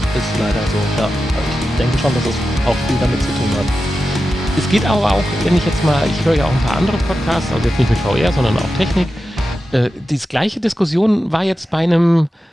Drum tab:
CC |x-x-x-x-x-x-x-x-|x-x-x-x-x-x-x-x-|x-x-x-x-x-x-x-x-|x-x-x-x-x-x-x-x-|
HH |----------------|----------------|----------------|----------------|
SD |----o-------o---|----o-------o---|----o-------o---|----o-------o---|
BD |o-----o-o-------|o-----o-o-------|o-----o-o-----o-|------o-o-------|

CC |x-x-x-x-x-x-----|----------------|----------------|------x---------|
HH |----------------|o---o---o---o---|o---o---o---o---|----------------|
SD |----o-------o-o-|----o-------o---|----o-------o---|o---------------|
BD |o-----o-o-------|o--o----o-------|o--o----o-------|o-----o---------|